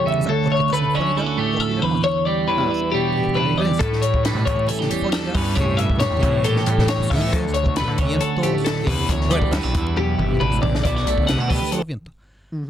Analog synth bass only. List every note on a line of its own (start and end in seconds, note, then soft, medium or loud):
3.81 4.32 A2 medium
4.35 4.45 A2 medium
4.47 4.67 A2 loud
5.35 5.55 G2 medium
5.57 6.08 G2 loud
6.11 6.21 E2 medium
6.23 6.63 A2 medium
6.67 7.08 A2 loud
7.11 7.31 A2 medium
7.33 7.84 D2 loud
7.88 7.98 D3 medium
7.99 8.19 D2 loud
8.87 9.07 E2 loud
9.10 9.60 D2 medium
9.64 9.74 B1 medium
9.75 10.16 E2 loud
10.18 10.38 G1 medium
10.41 10.60 A1 medium
10.63 10.83 B1 medium
10.85 11.05 B1 medium
11.05 11.37 B1 medium
11.39 11.60 B2 medium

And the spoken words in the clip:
o sea, orquesta sinfónica o filarmónica. Ah, sí. Que ahí está la diferencia. La orquesta sinfónica eh, contiene percusiones, contiene vientos, eh, cuerdas, y en ocasiones, bueno, los bronces son los vientos.